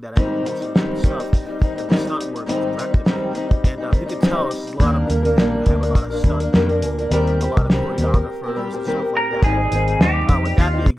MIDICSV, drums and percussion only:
0, 0, Header, 1, 2, 480
1, 0, Start_track
1, 0, Tempo, 577478
1, 148, Time_signature, 4, 2, 24, 8
1, 9066, End_track
2, 0, Start_track
2, 0, Title_t, "Drums"
2, 142, Note_on_c, 9, 42, 73
2, 143, Note_on_c, 9, 36, 87
2, 225, Note_off_c, 9, 42, 0
2, 226, Note_off_c, 9, 36, 0
2, 385, Note_on_c, 9, 42, 70
2, 468, Note_off_c, 9, 42, 0
2, 517, Note_on_c, 9, 42, 38
2, 600, Note_off_c, 9, 42, 0
2, 629, Note_on_c, 9, 38, 89
2, 712, Note_off_c, 9, 38, 0
2, 862, Note_on_c, 9, 42, 55
2, 864, Note_on_c, 9, 36, 60
2, 945, Note_off_c, 9, 42, 0
2, 947, Note_off_c, 9, 36, 0
2, 997, Note_on_c, 9, 42, 45
2, 1080, Note_off_c, 9, 42, 0
2, 1106, Note_on_c, 9, 36, 79
2, 1111, Note_on_c, 9, 42, 86
2, 1189, Note_off_c, 9, 36, 0
2, 1194, Note_off_c, 9, 42, 0
2, 1343, Note_on_c, 9, 36, 81
2, 1347, Note_on_c, 9, 42, 49
2, 1427, Note_off_c, 9, 36, 0
2, 1430, Note_off_c, 9, 42, 0
2, 1481, Note_on_c, 9, 42, 47
2, 1564, Note_off_c, 9, 42, 0
2, 1592, Note_on_c, 9, 38, 83
2, 1675, Note_off_c, 9, 38, 0
2, 1722, Note_on_c, 9, 42, 30
2, 1805, Note_off_c, 9, 42, 0
2, 1833, Note_on_c, 9, 42, 66
2, 1916, Note_off_c, 9, 42, 0
2, 1960, Note_on_c, 9, 42, 37
2, 2043, Note_off_c, 9, 42, 0
2, 2072, Note_on_c, 9, 42, 79
2, 2155, Note_off_c, 9, 42, 0
2, 2318, Note_on_c, 9, 42, 63
2, 2401, Note_off_c, 9, 42, 0
2, 2444, Note_on_c, 9, 42, 37
2, 2445, Note_on_c, 9, 36, 81
2, 2527, Note_off_c, 9, 42, 0
2, 2529, Note_off_c, 9, 36, 0
2, 2546, Note_on_c, 9, 38, 101
2, 2629, Note_off_c, 9, 38, 0
2, 2784, Note_on_c, 9, 42, 55
2, 2867, Note_off_c, 9, 42, 0
2, 2918, Note_on_c, 9, 42, 47
2, 2919, Note_on_c, 9, 36, 79
2, 3001, Note_off_c, 9, 42, 0
2, 3002, Note_off_c, 9, 36, 0
2, 3027, Note_on_c, 9, 36, 80
2, 3031, Note_on_c, 9, 42, 82
2, 3110, Note_off_c, 9, 36, 0
2, 3114, Note_off_c, 9, 42, 0
2, 3264, Note_on_c, 9, 36, 70
2, 3269, Note_on_c, 9, 42, 55
2, 3347, Note_off_c, 9, 36, 0
2, 3352, Note_off_c, 9, 42, 0
2, 3403, Note_on_c, 9, 42, 54
2, 3486, Note_off_c, 9, 42, 0
2, 3516, Note_on_c, 9, 38, 98
2, 3599, Note_off_c, 9, 38, 0
2, 3748, Note_on_c, 9, 42, 64
2, 3832, Note_off_c, 9, 42, 0
2, 3885, Note_on_c, 9, 42, 36
2, 3968, Note_off_c, 9, 42, 0
2, 3990, Note_on_c, 9, 36, 84
2, 3993, Note_on_c, 9, 42, 79
2, 4073, Note_off_c, 9, 36, 0
2, 4076, Note_off_c, 9, 42, 0
2, 4237, Note_on_c, 9, 42, 69
2, 4320, Note_off_c, 9, 42, 0
2, 4365, Note_on_c, 9, 42, 39
2, 4448, Note_off_c, 9, 42, 0
2, 4471, Note_on_c, 9, 38, 94
2, 4554, Note_off_c, 9, 38, 0
2, 4703, Note_on_c, 9, 42, 53
2, 4709, Note_on_c, 9, 36, 68
2, 4786, Note_off_c, 9, 42, 0
2, 4793, Note_off_c, 9, 36, 0
2, 4845, Note_on_c, 9, 42, 53
2, 4929, Note_off_c, 9, 42, 0
2, 4948, Note_on_c, 9, 36, 78
2, 4949, Note_on_c, 9, 42, 85
2, 5031, Note_off_c, 9, 36, 0
2, 5032, Note_off_c, 9, 42, 0
2, 5186, Note_on_c, 9, 42, 52
2, 5187, Note_on_c, 9, 36, 71
2, 5269, Note_off_c, 9, 42, 0
2, 5270, Note_off_c, 9, 36, 0
2, 5322, Note_on_c, 9, 42, 50
2, 5405, Note_off_c, 9, 42, 0
2, 5434, Note_on_c, 9, 38, 94
2, 5517, Note_off_c, 9, 38, 0
2, 5564, Note_on_c, 9, 42, 30
2, 5647, Note_off_c, 9, 42, 0
2, 5672, Note_on_c, 9, 42, 68
2, 5755, Note_off_c, 9, 42, 0
2, 5807, Note_on_c, 9, 42, 34
2, 5890, Note_off_c, 9, 42, 0
2, 5914, Note_on_c, 9, 42, 80
2, 5997, Note_off_c, 9, 42, 0
2, 6046, Note_on_c, 9, 42, 33
2, 6129, Note_off_c, 9, 42, 0
2, 6157, Note_on_c, 9, 42, 67
2, 6241, Note_off_c, 9, 42, 0
2, 6293, Note_on_c, 9, 42, 39
2, 6294, Note_on_c, 9, 36, 83
2, 6376, Note_off_c, 9, 42, 0
2, 6377, Note_off_c, 9, 36, 0
2, 6399, Note_on_c, 9, 38, 92
2, 6482, Note_off_c, 9, 38, 0
2, 6632, Note_on_c, 9, 42, 61
2, 6715, Note_off_c, 9, 42, 0
2, 6766, Note_on_c, 9, 36, 74
2, 6767, Note_on_c, 9, 42, 51
2, 6849, Note_off_c, 9, 36, 0
2, 6850, Note_off_c, 9, 42, 0
2, 7835, Note_on_c, 9, 36, 100
2, 7835, Note_on_c, 9, 42, 81
2, 7918, Note_off_c, 9, 36, 0
2, 7918, Note_off_c, 9, 42, 0
2, 8078, Note_on_c, 9, 42, 68
2, 8161, Note_off_c, 9, 42, 0
2, 8210, Note_on_c, 9, 42, 41
2, 8293, Note_off_c, 9, 42, 0
2, 8318, Note_on_c, 9, 38, 98
2, 8402, Note_off_c, 9, 38, 0
2, 8550, Note_on_c, 9, 42, 63
2, 8555, Note_on_c, 9, 36, 78
2, 8633, Note_off_c, 9, 42, 0
2, 8638, Note_off_c, 9, 36, 0
2, 8690, Note_on_c, 9, 42, 54
2, 8773, Note_off_c, 9, 42, 0
2, 8794, Note_on_c, 9, 36, 87
2, 8798, Note_on_c, 9, 42, 88
2, 8877, Note_off_c, 9, 36, 0
2, 8882, Note_off_c, 9, 42, 0
2, 9029, Note_on_c, 9, 36, 84
2, 9032, Note_on_c, 9, 42, 54
2, 9066, Note_off_c, 9, 36, 0
2, 9066, Note_off_c, 9, 42, 0
2, 9066, End_track
0, 0, End_of_file